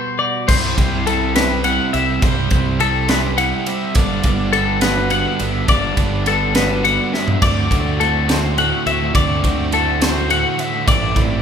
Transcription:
Already playing: B2 G3 B3 F#4 C5
0.19 F#4 D5
0.48 C2 C3 G3 C4 E4 C5, kick, crash
0.77 C2 C3 G3 C4 E4, kick, ride
1.06 C3 G3 C4 E4 A4, ride
1.35 C3 G3 C4 E4 G4 B4, snare, ride
1.64 C3 G3 C4 E4 F#5, ride
1.93 C2 C3 G3 C4 E4 E5, ride
2.22 C2 C3 G3 C4 E4 C5, kick, ride
2.50 C2 C3 G3 C4 E4, kick, ride
2.79 C3 G3 C4 E4 A4, ride
3.09 C3 G3 C4 E4 G4 B4, snare, ride
3.38 C3 G3 C4 E4 F#5, ride
3.66 C3 G3 C4 E4 E5, ride
3.95 G1 G2 D3 G3 B3 D4 D5, kick, ride
4.23 G1 D3 G3 B3 D4, kick, ride
4.53 D3 G3 B3 D4 A4, ride
4.81 D3 G3 B3 D4 F#4 B4, snare, ride
5.10 D3 G3 B3 D4 F#5, ride
5.39 G1 D3 G3 B3 D4 E5, ride
5.68 G1 G2 D3 G3 B3 D4 D5, kick, ride
5.97 G1 D3 G3 B3 D4, kick, ride
6.26 D3 G3 B3 D4 A4, ride
6.55 D3 G3 B3 D4 F#4 B4, snare, ride
6.84 D3 G3 B3 D4 F#5, ride
7.13 D3 G3 B3 D4 E5, snare
7.28 floor tom
7.42 D2 D3 A3 C4 F#4 D5, kick, ride, crash
7.70 D2 D3 A3 C4 F#4, kick, ride
7.99 D3 A3 C4 E4 F#4 A4, ride
8.28 D3 A3 C4 F#4 C5, snare, ride
8.58 A2 D3 A3 C4 E4 F#4 F#5, ride
8.86 D2 D3 A3 C4 F#4 E5, ride
9.14 D2 D3 A3 C4 F#4 D5, kick, ride
9.43 D2 D3 A3 C4 F#4, kick, ride
9.71 D3 A3 C4 E4 F#4 A4, ride
10.01 D3 A3 C4 F#4 C5, snare, ride
10.29 A2 D3 A3 C4 E4 F#4 F#5, ride
10.59 D3 A3 C4 F#4 E5, ride
10.87 A1 A2 E3 A3 C4 E4 D5, kick, ride
11.16 A1 E3 A3 C4 E4, kick, ride

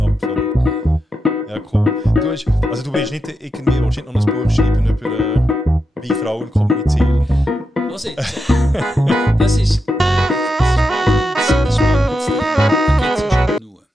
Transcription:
Already playing: G#1
0.07 muted clean electric guitar stroke
0.23 D#4 F#4 B4
0.36 D#4 F#4 B4, muted picked electric bass stroke
0.54 B1, muted clean electric guitar stroke
0.66 D#4 F#4 B4
0.83 D#2, muted clean electric guitar stroke
1.12 muted clean electric guitar stroke
1.25 D#4 F#4 B4
1.42 muted clean electric guitar stroke
1.56 muted clean electric guitar stroke
1.74 G#2
1.86 D#4 F#4 B4
2.04 A1, muted clean electric guitar stroke
2.16 D#4 F#4 C#5
2.47 G#1, muted clean electric guitar stroke
2.63 D#4 F#4 B4
2.76 muted clean electric guitar stroke
2.94 D#4 F#4 C#5
3.07 muted clean electric guitar stroke
3.24 muted clean electric guitar stroke
3.54 muted clean electric guitar stroke
3.67 B1 D#4 F#4 B4
3.84 muted clean electric guitar stroke
3.97 muted clean electric guitar stroke
4.15 G#2, muted clean electric guitar stroke
4.27 D#4 F#4 B4
4.45 A1
4.58 G#1 D#4 F#4 B4
4.89 muted clean electric guitar stroke
5.05 D#4 F#4 B4
5.19 D#4 F#4 B4, muted picked electric bass stroke
5.36 B1
5.49 D#4 F#4 B4
5.66 D#2, muted clean electric guitar stroke
5.97 muted clean electric guitar stroke
6.10 D#4 F#4 B4
6.27 muted clean electric guitar stroke
6.41 muted clean electric guitar stroke
6.56 G#2
6.70 D#4 F#4 B4
6.86 D2, muted clean electric guitar stroke
6.99 C#2 B3 F4 B4
7.29 C#2, muted clean electric guitar stroke
7.47 B3 F4 A#4
7.60 muted clean electric guitar stroke
7.76 B3 F4 B4
7.90 muted clean electric guitar stroke
8.07 muted clean electric guitar stroke
8.37 muted clean electric guitar stroke
8.49 C#2 B3 F4 A#4
8.67 muted clean electric guitar stroke
8.80 G#3 B3 F4 B4, muted clean electric guitar stroke
8.97 C#3, muted clean electric guitar stroke
9.10 G#3 B3 F4 A#4 B4
9.26 A1, muted clean electric guitar stroke
9.40 G#1 D#4 F#4 B4
9.70 muted clean electric guitar stroke
9.88 D#4 F#4 B4
10.00 F#1 F#4, muted clean electric guitar stroke
10.16 G#3 B3 F#4 B4, muted clean electric guitar stroke
10.29 D#4 F#4 B4
10.47 muted clean electric guitar stroke
10.60 B1 G#3 B3 F#4 B4, muted clean electric guitar stroke
10.77 D#4, muted clean electric guitar stroke
10.89 G#3 B3 F#4 B4
11.07 G#1 D#4 F#4 B4
11.20 muted clean electric guitar stroke
11.35 G#3 B3 D#4 F#4 B4, muted clean electric guitar stroke
11.48 B1 C#4 D#4 F#4 B4
11.65 A1 B3, muted clean electric guitar stroke
11.78 G#1 D#4 F#4
11.82 B4
11.94 C#4
12.08 B3, muted clean electric guitar stroke
12.28 D#4 F#4 B4, muted picked electric bass stroke
12.39 D#4, muted picked electric bass stroke, muted clean electric guitar stroke
12.55 G#2 G#3 B3 C#4 F#4 B4, muted clean electric guitar stroke
12.69 D#4
12.73 F#4 B4
12.88 C#2
12.99 G#3 B3 F#4 B4, muted clean electric guitar stroke
13.16 G#3, muted clean electric guitar stroke, muted picked electric bass stroke
13.29 B1 F#3 G#3 B3 F#4 B4
13.47 G#3 D#4 F#4 B4

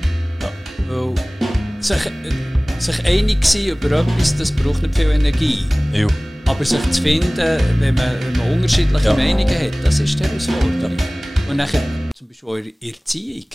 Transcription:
0.03 E2, kick, ride
0.40 G2, kick, hi-hat pedal, ride
0.66 muted upright bass stroke, ride
0.79 F#2, kick
1.16 G2, kick, hi-hat pedal, ride
1.41 snare, ride
1.54 G#2, kick, ride
1.92 D#2, kick, hi-hat pedal, ride
2.30 C2, kick, ride
2.55 kick
2.68 A#1, kick, hi-hat pedal, ride
2.93 ride
3.06 G1, kick, ride
3.44 A1, kick, hi-hat pedal, ride
3.82 A#1, kick, ride
3.95 snare
4.07 snare
4.19 G1, kick, hi-hat pedal, ride
4.57 F1, kick, ride
4.95 G#1, kick, hi-hat pedal, ride
5.20 ride
5.33 A#1, kick, ride
5.46 G#1
5.58 F#1
5.71 D2, kick, hi-hat pedal, ride
6.08 D#2, kick, ride
6.46 G2, kick, hi-hat pedal, ride
6.71 snare
6.84 F2, kick, ride
7.21 D#2, kick, hi-hat pedal, ride
7.46 ride
7.59 A#1, kick, ride
7.97 C2, kick, hi-hat pedal, ride
8.21 ride
8.34 A#1, kick, ride
8.72 G1, kick, hi-hat pedal, ride
8.97 ride
9.10 G#1, kick, ride
9.48 C2, kick, hi-hat pedal, ride
9.73 ride
9.85 D2, kick, ride
10.23 D#2, kick, hi-hat pedal, ride
10.48 snare, ride
10.61 F2, kick, ride
10.98 F#2, kick, hi-hat pedal, ride
11.23 muted upright bass stroke, ride
11.36 G2, kick, ride
11.73 D#2, kick, hi-hat pedal, ride

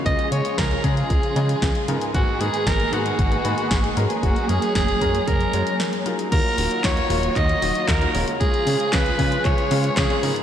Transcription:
Already playing: C#3 G#3 C#4 F4 C#5
0.06 C#2 C#3 F3 G#3 F4 G#4 D#5, kick, closed hi-hat
0.19 closed hi-hat
0.32 C#3 G#3 C#4 F4 C#5, closed hi-hat
0.45 closed hi-hat
0.58 C#2 A#4, kick, snare, closed hi-hat
0.71 closed hi-hat
0.84 C#3 G#3 C#4 F4 G#4 C#5, kick, closed hi-hat
0.97 closed hi-hat
1.10 C#2, kick, closed hi-hat
1.23 closed hi-hat
1.36 C#3 G#3 C#4 F4 D#5, closed hi-hat
1.49 closed hi-hat
1.62 C#2, kick, snare, closed hi-hat
1.75 closed hi-hat
1.88 G#2 C#3 G#3 B3 D#4 A#4, closed hi-hat
2.01 closed hi-hat
2.14 G#1 D#3 A#3 B3 F#4, kick, closed hi-hat
2.40 G#2 G#3 B3 D#4 G#4 A#4, closed hi-hat
2.54 closed hi-hat
2.67 G#1 A#4, kick, snare, closed hi-hat
2.80 closed hi-hat
2.93 G#2 G#3 B3 D#4 F#4 A#4, closed hi-hat
3.06 closed hi-hat
3.19 G#1, kick, closed hi-hat
3.32 closed hi-hat
3.45 G#2 G#3 B3 D#4 B4, closed hi-hat
3.58 closed hi-hat
3.71 G#1, kick, snare, closed hi-hat
3.84 closed hi-hat
3.97 G#2 G#3 C#4 F#4 A#4, closed hi-hat
4.10 closed hi-hat
4.23 F#1 F#3 C#4 F#4, kick, closed hi-hat
4.36 closed hi-hat
4.49 F#2 G#3 C#4 F#4 G#4 A#4, closed hi-hat
4.62 closed hi-hat
4.75 F#1 G#4, kick, snare, closed hi-hat
4.88 closed hi-hat
5.01 F#2 G#3 C#4 F#4 A#4, kick, closed hi-hat
5.15 closed hi-hat
5.27 F#1 A#4, kick, closed hi-hat
5.41 closed hi-hat
5.53 F#2 G#3 C#4 F#4 C#5, closed hi-hat
5.67 closed hi-hat
5.80 snare, closed hi-hat
5.93 closed hi-hat
6.06 F#3 D#4 F4 A#4, closed hi-hat
6.19 closed hi-hat
6.32 D#2 D#3 F#3 A#3 F4 F#4 A#4, kick, closed hi-hat, crash
6.58 D#1 F#3 D#4 F4 A#4, open hi-hat
6.71 closed hi-hat
6.84 D#2 C#5, kick, snare, clap, closed hi-hat
6.97 closed hi-hat
7.10 D#1 F#3 D#4 F4 A#4, open hi-hat
7.23 closed hi-hat
7.36 D#2 D#5, kick, clap, closed hi-hat
7.49 closed hi-hat
7.62 D#1 F#3 D#4 F4 D#5, open hi-hat
7.75 closed hi-hat
7.88 D#2 A#4, kick, snare, clap, closed hi-hat
8.01 F#3 D#4 F4 A#4, closed hi-hat
8.14 D#1 C#3 G#3 C#4 F4 C#5, open hi-hat
8.28 closed hi-hat
8.40 C#2 C#3 F3 G#3 F4 G#4, kick, closed hi-hat
8.54 closed hi-hat
8.66 C#3 G#3 C#4 F4 C#5, open hi-hat
8.80 closed hi-hat
8.93 C#2 B4, kick, snare, clap, closed hi-hat
9.06 closed hi-hat
9.19 C#3 G#3 C#4 F4 C#5, kick, open hi-hat
9.32 closed hi-hat
9.44 C#2 C#5, kick, clap, closed hi-hat
9.58 closed hi-hat
9.71 C#3 G#3 C#4 F4 F5, open hi-hat
9.84 closed hi-hat
9.97 C#2 G#4, kick, snare, clap, closed hi-hat
10.10 C#3 G#3 C#4 F4 C#5, closed hi-hat
10.23 G#2 C#3 G#3 B3 D#4 A#4, open hi-hat
10.36 closed hi-hat

